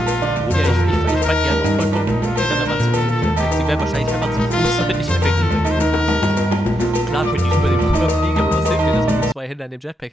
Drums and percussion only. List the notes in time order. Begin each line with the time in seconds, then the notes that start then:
0.06 cowbell, high conga, low agogo, maracas
0.22 high conga, maracas
0.36 cowbell, high conga, low timbale, low agogo, maracas
0.51 cowbell, maracas
0.64 cowbell, high conga, low conga, low agogo, maracas
0.79 high conga, maracas
0.93 cowbell, high conga, low timbale, low agogo, maracas
1.07 cowbell, low agogo, maracas
1.22 cowbell, high conga, maracas
1.35 high conga, low agogo, maracas
1.50 cowbell, high conga, high timbale, low agogo, maracas
1.64 cowbell, high conga, high timbale, maracas
1.79 cowbell, low timbale, low agogo, maracas
1.93 low timbale, low agogo, maracas
2.07 cowbell, high conga, low timbale, maracas
2.22 cowbell, high conga, low timbale, low agogo, maracas
2.36 cowbell, high conga, low agogo, maracas
2.51 high conga, maracas
2.65 cowbell, high conga, low timbale, low agogo, maracas
2.80 cowbell, high conga, maracas
2.94 cowbell, high conga, low conga, low agogo, maracas
3.08 high conga, maracas
3.22 cowbell, high conga, low timbale, low agogo, maracas
3.36 cowbell, high conga, low agogo, maracas
3.51 cowbell, high conga, maracas
3.65 high conga, low agogo, maracas
3.79 cowbell, high conga, low timbale, low agogo, maracas
3.94 cowbell, high conga, maracas
4.08 cowbell, high conga, low agogo, maracas
4.22 low agogo, maracas
4.36 cowbell, high conga, low timbale, maracas
4.51 cowbell, high conga, low agogo, maracas
4.65 cowbell, high conga, low agogo, maracas
4.80 high conga, maracas
4.93 cowbell, high conga, low timbale, low agogo, maracas
5.08 cowbell, high conga, maracas
5.22 cowbell, high conga, low conga, low agogo, maracas
5.37 high conga, low conga, maracas
5.50 cowbell, high conga, low timbale, low agogo, maracas
5.65 cowbell, high conga, low agogo, maracas
5.80 cowbell, high bongo, high conga, maracas
5.93 high bongo, high conga, low agogo, maracas
6.08 cowbell, high bongo, high conga, high timbale, low agogo, maracas
6.23 cowbell, low bongo, high conga, maracas
6.37 cowbell, low bongo, high conga, low agogo, maracas
6.51 low bongo, high conga, low timbale, low agogo, maracas
6.65 cowbell, low bongo, high conga, maracas
6.79 cowbell, low bongo, high conga, low timbale, low agogo, maracas
6.94 cowbell, high conga, low agogo, maracas
7.08 high conga, maracas
7.22 cowbell, high conga, low timbale, low agogo, maracas
7.37 cowbell, high conga, maracas
7.51 cowbell, high conga, low conga, low agogo, maracas
7.65 high conga, maracas
7.79 cowbell, high conga, low timbale, low agogo, maracas
7.93 cowbell, low agogo, maracas
8.08 cowbell, high conga, maracas
8.22 high conga, low agogo, maracas
8.36 cowbell, high conga, low timbale, low agogo, maracas
8.51 cowbell, high conga, maracas
8.65 cowbell, high conga, low agogo, maracas
8.79 high conga, low agogo, maracas
8.93 cowbell, high conga, low timbale, maracas
9.08 cowbell, high conga, low agogo, maracas
9.22 cowbell, high conga, low agogo, maracas